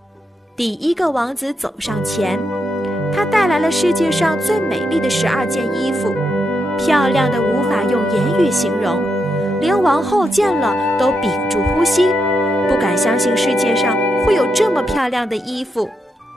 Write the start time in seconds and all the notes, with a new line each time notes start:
1.85 G2 D3 G3 B4
2.05 G3
2.25 B3
2.43 D4
2.62 B3
2.80 G3
2.99 D3
3.16 G3
3.34 B3
3.52 D4
3.71 B3
3.90 G3
4.07 E3 C5
4.26 G3
4.44 C4
4.61 E4
4.78 C4
4.94 G3
5.13 E3
5.30 G3
5.48 C4
5.65 E4
5.82 C4
5.99 G3
6.14 G2 D3 G3 B4
6.31 G3
6.47 B3
6.64 D4
6.81 B3
6.98 G3
7.15 D3
7.31 G3
7.49 B3
7.65 D4
7.83 B3
7.99 G3
8.16 D3
8.34 G3
8.51 B3
8.68 D4
8.85 B3
9.04 G3
9.23 D3
9.41 G3
9.60 B3
9.80 D4
10.02 B3
10.22 G3
10.41 G2 G3 D4 B4 A5
11.17 G5
11.91 E5
12.63 B2 D5
13.43 G5
14.87 E2 G3 D4 B4 A5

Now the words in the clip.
第一个王子走上前，他带来了世界上最美丽的十二件衣服，漂亮的无法用言语形容，连王后见了都屏住呼吸，不敢相信世界上会有这么漂亮的衣服。